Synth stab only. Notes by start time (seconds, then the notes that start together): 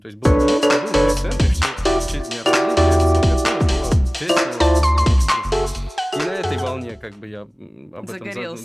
0.25 D4 A4 B4 C#5
0.63 D4 A4 B4 C#5
0.94 D4 A4 B4 C#5
1.85 E4 F#4 G4 D5
2.46 E4 F#4 G4 D5
2.77 E4 F#4 G4 D5
4.29 E4 F4 C5 D5
4.60 E4 F4 C5 D5
5.52 F#4 G#4 A4 E5
6.12 F#4 G#4 A4 E5
6.43 F#4 G#4 A4 E5